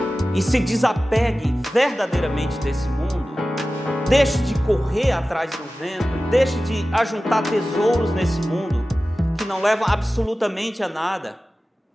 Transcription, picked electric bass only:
0, 0, Header, 1, 2, 480
1, 0, Start_track
1, 0, Tempo, 967742
1, 1297, Time_signature, 4, 2, 24, 8
1, 5088, End_track
2, 0, Start_track
2, 0, Title_t, "Picked electric bass"
2, 0, Program_c, 0, 34
2, 97, Note_on_c, 0, 42, 93
2, 202, Note_off_c, 0, 42, 0
2, 236, Note_on_c, 0, 47, 90
2, 416, Note_off_c, 0, 47, 0
2, 577, Note_on_c, 0, 45, 86
2, 682, Note_off_c, 0, 45, 0
2, 717, Note_on_c, 0, 47, 94
2, 792, Note_off_c, 0, 47, 0
2, 1057, Note_on_c, 0, 35, 97
2, 1237, Note_off_c, 0, 35, 0
2, 1298, Note_on_c, 0, 35, 94
2, 1582, Note_off_c, 0, 35, 0
2, 2018, Note_on_c, 0, 35, 88
2, 2122, Note_off_c, 0, 35, 0
2, 2157, Note_on_c, 0, 47, 90
2, 2232, Note_off_c, 0, 47, 0
2, 2258, Note_on_c, 0, 35, 97
2, 2438, Note_off_c, 0, 35, 0
2, 2498, Note_on_c, 0, 35, 93
2, 2602, Note_off_c, 0, 35, 0
2, 2979, Note_on_c, 0, 40, 99
2, 3442, Note_off_c, 0, 40, 0
2, 3941, Note_on_c, 0, 40, 81
2, 4044, Note_off_c, 0, 40, 0
2, 4077, Note_on_c, 0, 52, 91
2, 4257, Note_off_c, 0, 52, 0
2, 4418, Note_on_c, 0, 40, 82
2, 4522, Note_off_c, 0, 40, 0
2, 4558, Note_on_c, 0, 52, 94
2, 4633, Note_off_c, 0, 52, 0
2, 4898, Note_on_c, 0, 34, 91
2, 5078, Note_off_c, 0, 34, 0
2, 5088, End_track
0, 0, End_of_file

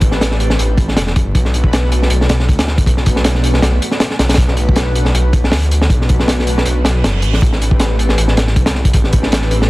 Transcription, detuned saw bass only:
0, 0, Header, 1, 2, 480
1, 0, Start_track
1, 0, Tempo, 379747
1, 1700, Time_signature, 4, 2, 24, 8
1, 12256, End_track
2, 0, Start_track
2, 0, Title_t, "Detuned saw bass"
2, 0, Program_c, 0, 39
2, 0, Note_on_c, 0, 33, 99
2, 719, Note_off_c, 0, 33, 0
2, 741, Note_on_c, 0, 33, 90
2, 1220, Note_on_c, 0, 28, 102
2, 1239, Note_off_c, 0, 33, 0
2, 1466, Note_on_c, 0, 31, 84
2, 1485, Note_off_c, 0, 28, 0
2, 1681, Note_off_c, 0, 31, 0
2, 1703, Note_on_c, 0, 35, 100
2, 2644, Note_off_c, 0, 35, 0
2, 2659, Note_on_c, 0, 35, 107
2, 3143, Note_on_c, 0, 38, 100
2, 3162, Note_off_c, 0, 35, 0
2, 3604, Note_off_c, 0, 38, 0
2, 3619, Note_on_c, 0, 35, 101
2, 4562, Note_off_c, 0, 35, 0
2, 4579, Note_on_c, 0, 35, 89
2, 4798, Note_off_c, 0, 35, 0
2, 5298, Note_on_c, 0, 35, 104
2, 5517, Note_off_c, 0, 35, 0
2, 5531, Note_on_c, 0, 35, 102
2, 6478, Note_off_c, 0, 35, 0
2, 6496, Note_on_c, 0, 35, 105
2, 6976, Note_on_c, 0, 38, 102
2, 6995, Note_off_c, 0, 35, 0
2, 7440, Note_off_c, 0, 38, 0
2, 7456, Note_on_c, 0, 35, 102
2, 8400, Note_off_c, 0, 35, 0
2, 8418, Note_on_c, 0, 35, 91
2, 8899, Note_on_c, 0, 30, 101
2, 8918, Note_off_c, 0, 35, 0
2, 9140, Note_on_c, 0, 33, 83
2, 9159, Note_off_c, 0, 30, 0
2, 9358, Note_off_c, 0, 33, 0
2, 9380, Note_on_c, 0, 33, 98
2, 10322, Note_off_c, 0, 33, 0
2, 10340, Note_on_c, 0, 33, 106
2, 10821, Note_on_c, 0, 36, 103
2, 10840, Note_off_c, 0, 33, 0
2, 11283, Note_off_c, 0, 36, 0
2, 11299, Note_on_c, 0, 33, 101
2, 12242, Note_off_c, 0, 33, 0
2, 12256, End_track
0, 0, End_of_file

